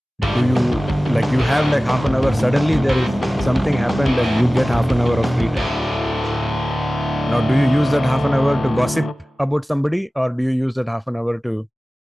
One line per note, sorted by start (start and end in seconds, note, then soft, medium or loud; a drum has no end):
0.22 0.39 G1 medium
0.22 0.38 G2 medium
0.22 0.38 D3 medium
0.22 0.39 G3 loud
0.22 kick loud
0.22 open hi-hat medium
0.39 0.55 G1 medium
0.39 0.54 G2 medium
0.39 0.54 D3 medium
0.55 0.72 E1 medium
0.55 0.71 G2 medium
0.55 0.71 D3 medium
0.55 snare loud
0.55 open hi-hat medium
0.72 0.89 G1 medium
0.72 0.87 G2 medium
0.72 0.87 D3 medium
0.72 kick medium
0.88 1.05 G1 medium
0.88 1.03 G2 medium
0.88 1.04 D3 medium
0.88 kick loud
0.88 open hi-hat medium
1.05 1.22 G1 medium
1.05 1.21 G2 medium
1.05 1.21 D3 medium
1.22 1.39 C#2 medium
1.22 1.37 G2 medium
1.22 1.38 D3 medium
1.22 snare loud
1.22 open hi-hat medium
1.38 1.56 D1 medium
1.38 1.54 D2 medium
1.38 1.55 A2 medium
1.38 1.55 D3 medium
1.38 kick loud
1.56 1.72 D1 medium
1.56 1.72 D2 medium
1.56 1.72 A2 medium
1.56 1.72 D3 loud
1.56 open hi-hat medium
1.73 1.89 D1 medium
1.73 1.88 D2 medium
1.73 1.88 A2 medium
1.89 2.05 C2 medium
1.89 2.04 D2 medium
1.89 2.05 A2 medium
1.89 snare loud
1.89 open hi-hat medium
2.06 2.22 D1 medium
2.06 2.21 D2 medium
2.06 2.21 A2 medium
2.06 kick medium
2.22 2.39 D1 medium
2.22 2.38 D2 medium
2.22 2.38 A2 medium
2.22 kick loud
2.22 open hi-hat soft
2.39 2.55 D1 medium
2.39 2.54 D2 medium
2.39 2.54 A2 medium
2.56 2.72 D1 medium
2.56 2.71 D2 medium
2.56 2.71 A2 medium
2.56 snare loud
2.56 open hi-hat medium
2.73 2.89 F#1 medium
2.73 2.88 D2 medium
2.73 2.88 A2 medium
2.73 kick medium
2.89 3.05 E1 medium
2.89 3.04 C3 medium
2.89 3.04 G3 medium
2.89 3.05 C4 medium
2.89 kick loud
2.89 open hi-hat medium
3.05 3.22 E1 medium
3.05 3.20 C3 medium
3.05 3.21 G3 medium
3.22 3.39 D1 medium
3.22 3.37 C3 medium
3.22 3.37 G3 medium
3.22 snare loud
3.22 open hi-hat medium
3.39 3.56 E1 medium
3.39 3.54 C3 medium
3.39 3.54 G3 medium
3.39 kick medium
3.55 3.72 E1 medium
3.55 3.71 C3 medium
3.55 3.71 G3 medium
3.55 kick loud
3.55 open hi-hat medium
3.73 3.89 E1 medium
3.73 3.88 C3 medium
3.73 3.88 G3 medium
3.89 4.05 E1 medium
3.89 4.04 C3 medium
3.89 4.05 G3 medium
3.89 snare loud
3.89 open hi-hat medium
4.05 4.21 E1 medium
4.05 4.22 E2 medium
4.05 4.22 B2 medium
4.05 4.22 E3 medium
4.05 kick loud
4.21 4.38 E1 medium
4.21 4.38 E2 medium
4.21 4.38 B2 medium
4.21 4.39 E3 medium
4.21 open hi-hat medium
4.39 4.55 E1 medium
4.39 4.55 E2 medium
4.39 4.55 B2 medium
4.56 4.72 D1 medium
4.56 4.71 E2 medium
4.56 4.71 B2 medium
4.56 snare loud
4.56 open hi-hat medium
4.73 4.89 E1 medium
4.73 4.88 E2 medium
4.73 4.88 B2 medium
4.73 kick medium
4.89 5.05 E1 medium
4.89 5.04 E2 medium
4.89 5.05 B2 medium
4.89 kick loud
4.89 open hi-hat medium
5.06 5.22 E1 medium
5.06 5.21 E2 medium
5.06 5.21 B2 medium
5.23 5.39 E1 medium
5.23 5.38 E2 medium
5.23 5.38 B2 medium
5.23 snare loud
5.23 open hi-hat soft
5.40 5.56 E1 medium
5.40 5.55 E2 medium
5.40 5.55 B2 medium
5.40 kick medium
5.57 8.82 D1 medium
5.57 9.07 D2 medium
5.57 9.09 A2 medium
5.57 9.10 D3 loud
5.57 kick loud
5.57 crash medium
6.24 cross-stick medium